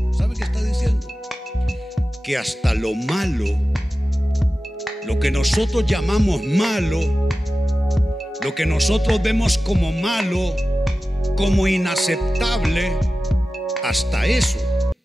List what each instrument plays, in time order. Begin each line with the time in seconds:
Already playing: sub bass B1, ambient pad F#4 B4 F#5 G#5 A#5
0.13 shaker
0.20 kick
0.35 sub bass B1, shaker
0.42 finger snap
0.57 shaker
0.79 shaker
0.86 sub bass B1, kick
1.01 shaker
1.09 claves
1.24 shaker
1.31 finger snap
1.46 claves, shaker
1.54 sub bass B1
1.68 kick, claves, shaker
1.91 shaker
1.98 kick
2.13 shaker
2.64 sub bass C#2, ambient pad G#4, kick
2.87 ambient pad E5, claves
3.02 shaker
3.09 finger snap
3.23 kick, claves, shaker
3.31 sub bass C#2
3.46 ambient pad C#5, claves, shaker
3.75 finger snap, kick, shaker
3.91 sub bass C#2, shaker
4.13 shaker
4.35 shaker
4.42 sub bass C#2, kick
4.65 claves
4.80 shaker
4.87 finger snap
5.02 claves, shaker
5.09 sub bass C#2
5.24 claves, shaker
5.32 sub bass B1
5.53 finger snap, kick, shaker
5.68 shaker
5.90 kick, shaker
5.97 ambient pad F#5
6.13 shaker
6.19 sub bass C#2, kick
6.43 claves
6.57 shaker
6.64 finger snap
6.79 kick, claves, shaker
6.87 sub bass C#2
7.01 claves, shaker
7.30 finger snap, kick, shaker
7.46 sub bass C#2, shaker
7.68 shaker
7.91 shaker
7.97 sub bass C#2, kick
8.20 claves
8.35 shaker
8.42 finger snap
8.57 claves, shaker
8.65 sub bass C#2
8.79 claves, shaker
8.86 sub bass G#1
9.09 finger snap, kick, shaker
9.24 shaker
9.46 kick, shaker
9.53 sub bass G#1
9.69 shaker
9.75 sub bass F#1, ambient pad F#4, kick
9.98 claves
10.13 shaker
10.20 finger snap
10.27 ambient pad D#5
10.35 ambient pad G#5, kick, claves, shaker
10.43 sub bass F#1
10.58 claves, shaker
10.83 ambient pad A#5, kick
10.87 finger snap, shaker
11.02 sub bass F#1, shaker
11.24 shaker
11.46 shaker
11.53 sub bass F#1, kick
11.76 claves
11.91 shaker
11.98 finger snap
12.13 claves, shaker
12.20 sub bass F#1
12.35 claves, shaker
12.42 sub bass D#1
12.64 finger snap, kick, shaker
12.80 shaker
13.01 kick, shaker
13.24 shaker
13.30 sub bass B1, ambient pad B4, kick
13.54 claves
13.69 shaker
13.76 finger snap
13.90 kick, claves, shaker
13.98 sub bass B1
14.13 claves, shaker
14.42 finger snap, kick, shaker
14.58 sub bass B1, shaker
14.80 shaker